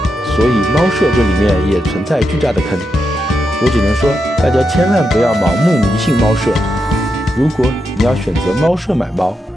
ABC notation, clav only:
X:1
M:4/4
L:1/16
Q:"Swing 16ths" 1/4=83
K:D
V:1 name="Clav" clef=bass
z D, C,2 D,2 C,2 D,2 E, z D,2 z2 | D,2 D, z C,2 D, z E,2 F, z E,2 z2 | A,,2 A,, z G,,2 A,, z4 z G,,2 z2 |]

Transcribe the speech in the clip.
所以猫舍这里面也存在巨大的坑。我只能说，大家千万不要盲目迷信猫舍。如果你要选择猫舍买猫，